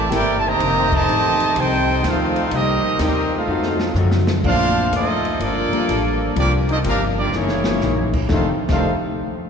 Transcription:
Already playing: upright bass A1, saxophone section C3 G3 C4 E4
0.10 upright bass G1, hollow-body jazz guitar C3 A#3 E4 A4, trombone section A#3 E4 G4, kick, snare, hi-hat pedal, ride
0.14 trumpet section E4 A#4 D5 G5
0.38 trumpet section A5
0.43 trombone section C3 D#3 A#3, trumpet section A#5
0.47 trumpet section G4 C5 D#5
0.59 upright bass F1, hollow-body jazz guitar F2 D#3 A3 D4, saxophone section G3 D#4, kick, ride
0.92 trombone section C3 D#3 A3, trumpet section G4 C5 D#5 A5, kick, crash
1.07 upright bass A1, hollow-body jazz guitar F2 D#3 A3 D4, hi-hat pedal
1.40 ride
1.55 upright bass C2, hollow-body jazz guitar F2 D#3 A3 D4, trombone section C4 D#4 G4, trumpet section D#4 C5, kick, ride
1.60 trumpet section A4 G5
2.02 upright bass D2, hollow-body jazz guitar F2 D#3 A3 D4, trombone section A3 C4 F4, kick, snare, hi-hat pedal, ride
2.07 trumpet section D#4 A4 C5 F5
2.36 ride
2.51 upright bass C2, hollow-body jazz guitar C3 A#3 D#4, saxophone section C3 A#3 D#4, trombone section G3 A#3 D#4, trumpet section C4 D#5, kick, ride
2.55 trumpet section G4 A#4, hollow-body jazz guitar G4
2.83 muted upright bass stroke
2.99 upright bass D#2, hollow-body jazz guitar C3 A#3 D#4 G4, trombone section G3 A#3 D#4, kick, snare, hi-hat pedal, ride
3.04 trumpet section C4 G4 A#4 D#5
3.32 trombone section A3 C4 F4, trumpet section F5
3.36 trumpet section D#4 A4 C5
3.47 upright bass F2, saxophone section D#3 F#3 A3 F4, hollow-body jazz guitar F3 A3 D#4 F#4
3.63 snare
3.80 snare
3.95 upright bass F#2, hollow-body jazz guitar F3 A3 D#4, hi-hat pedal, mid tom
3.99 hollow-body jazz guitar F#4
4.12 snare
4.27 snare
4.44 upright bass A#1, grand piano F3 A#3 C4 D4 A4, trombone section A3 D4 F4, hollow-body jazz guitar A#3 D4 A4, trumpet section D4 A4 C5 F5, kick, crash
4.48 hollow-body jazz guitar C5
4.92 upright bass D2, trombone section F3 A3 D#4, hollow-body jazz guitar A#3 D4 A4 C5, trumpet section C4 A4, kick, hi-hat pedal, ride
4.96 trumpet section F4 D#5
5.25 ride
5.40 upright bass G1, trombone section F3 A#3 D4, hollow-body jazz guitar G3 A#3 F4 A4, trumpet section A#3 F4 A4 D5, kick, ride
5.71 grand piano G3 A#3 D4 F4 A#4, muted upright bass stroke, ride
5.89 upright bass A1, hollow-body jazz guitar G3 A#3 F4 A4, kick, hi-hat pedal, ride
6.36 upright bass C2, hollow-body jazz guitar C3 F3 A#3 D4, grand piano G3 C4 D4 F4 A#4, trombone section G3 A#3 D4, trumpet section A#3 F4 G4 D5, kick, ride
6.69 trumpet section C4 F4 A4 D#5, trombone section D#4, ride
6.84 upright bass G1, hollow-body jazz guitar C3 F3 A#3 D4, trombone section G3 A#3 F4, trumpet section D4, kick, hi-hat pedal, ride
6.88 trumpet section G4 A#4 F5
7.19 trombone section G3 A#3 D4, trumpet section A#3 F4 G4 D5
7.32 upright bass F#1, hollow-body jazz guitar F#2 E3 A#3 D#4, trombone section E3 A#3 C#4, trumpet section A#3 E4 G#4 C#5, snare
7.49 snare
7.64 grand piano F#3 A#3 D#4 E4 G#4, snare
7.81 upright bass A#1, hollow-body jazz guitar F#2 E3 A#3 D#4, snare, hi-hat pedal
8.13 kick, crash
8.29 upright bass F1, trombone section F2 C3 D#3 A3, hollow-body jazz guitar F2 D#3 A3 D4, grand piano F3 A3 D4 D#4 G4, trumpet section D#4 A4 C5 F5, kick, snare
8.68 upright bass F1, trombone section F2 C3 D#3 A3, hollow-body jazz guitar F2, grand piano F3 A3 D4 D#4 G4, trumpet section A4 C5 F5, kick, snare, crash
8.72 hollow-body jazz guitar D#3 A3 D4, trumpet section D#4

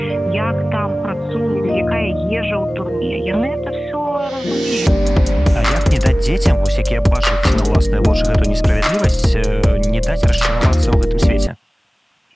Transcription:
Already playing: analog synth pad G2 D3 A#3, grand piano G3 A#3 D4 G4, downlifter
0.10 vibraphone D5
0.40 vibraphone C5
0.49 vibraphone D5
0.89 vibraphone D5
1.09 vibraphone C5
1.29 vibraphone A#4
1.47 grand piano G3 A#3 D4, vibraphone A#4
1.51 grand piano G4
1.65 grand piano F3 A#3
1.69 analog synth pad D#2 A#2 F3, grand piano D#4, vibraphone D#5
1.73 grand piano F4
1.99 vibraphone D5
2.09 vibraphone D#5
2.49 vibraphone D#5
2.68 vibraphone C5
2.88 vibraphone A#4
3.28 vibraphone D5
3.58 vibraphone C5
3.68 vibraphone D5
4.07 vibraphone D5, reverse cymbal
4.27 vibraphone C5
4.44 grand piano F3 A#3 D#4, vibraphone A#4
4.48 grand piano G4
4.67 vibraphone A#4
4.82 grand piano G3 A#3
4.87 808-style bass G1, grand piano D4, vibraphone D5, kick, closed hi-hat, downlifter
4.91 grand piano G4
5.07 closed hi-hat
5.17 808-style bass G1, vibraphone C5, kick
5.26 vibraphone D5, closed hi-hat
5.36 808-style bass D2
5.46 808-style bass G1, kick, open hi-hat
5.66 vibraphone D5, clap, closed hi-hat
5.71 closed hi-hat
5.76 closed hi-hat
5.81 closed hi-hat
5.86 808-style bass G1, vibraphone C5, kick, closed hi-hat
5.91 closed hi-hat
5.96 closed hi-hat
6.01 closed hi-hat
6.06 808-style bass F1, vibraphone A#4, kick, closed hi-hat
6.26 closed hi-hat
6.45 808-style bass G1, vibraphone D5, kick, closed hi-hat
6.66 closed hi-hat
6.75 vibraphone C5
6.85 vibraphone D5, closed hi-hat
7.05 808-style bass F1, kick, closed hi-hat
7.15 closed hi-hat
7.25 vibraphone D5, clap, closed hi-hat
7.43 808-style bass G1, grand piano G3 A#3 D4, vibraphone C5, kick, clap, closed hi-hat
7.47 grand piano G4
7.52 closed hi-hat
7.58 closed hi-hat
7.65 vibraphone A#4, closed hi-hat
7.75 808-style bass G1, kick
7.85 vibraphone A#4, closed hi-hat
8.00 grand piano F3 A#3
8.05 808-style bass D#1, grand piano D#4 F4, vibraphone D#5, kick, closed hi-hat
8.25 closed hi-hat
8.34 808-style bass D#1, vibraphone D5, kick
8.44 vibraphone D#5, closed hi-hat
8.64 808-style bass D#1, kick, open hi-hat
8.84 vibraphone D#5, clap, closed hi-hat
8.89 closed hi-hat
8.94 closed hi-hat
8.99 closed hi-hat
9.04 808-style bass D#1, vibraphone C5, kick, closed hi-hat
9.09 closed hi-hat
9.14 closed hi-hat
9.19 closed hi-hat
9.24 808-style bass D#1, vibraphone A#4, kick, closed hi-hat
9.44 closed hi-hat
9.63 808-style bass D#1, vibraphone D5, kick, closed hi-hat
9.83 closed hi-hat
9.93 vibraphone C5
10.03 vibraphone D5, closed hi-hat
10.23 808-style bass D#1, kick, closed hi-hat
10.28 closed hi-hat
10.33 closed hi-hat
10.38 closed hi-hat
10.43 vibraphone D5, clap, closed hi-hat
10.60 808-style bass D#2, grand piano F3 A#3 D#4, vibraphone C5, kick, clap, closed hi-hat
10.65 grand piano F4
10.73 closed hi-hat
10.83 808-style bass G1, vibraphone A#4, closed hi-hat
10.93 808-style bass D#1, kick
11.03 vibraphone A#4, closed hi-hat
11.18 grand piano G3 A#3
11.22 808-style bass G1, grand piano D4, vibraphone D5, kick, closed hi-hat
11.27 grand piano G4
11.42 closed hi-hat

